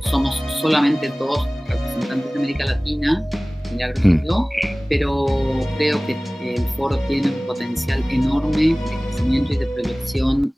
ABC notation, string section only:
X:1
M:4/4
L:1/16
Q:"Swing 16ths" 1/4=92
K:G#dor
V:1 name="String section"
[C,B,Ed]8- [C,B,Ed] z [C,B,Ed]4 [C,B,Ed]2 | z16 | [G,,F,B,A]8- [G,,F,B,A] z [G,,F,B,A]4 [G,,F,B,A]2 | [G,,F,B,A]3 [G,,F,B,B]12 z |]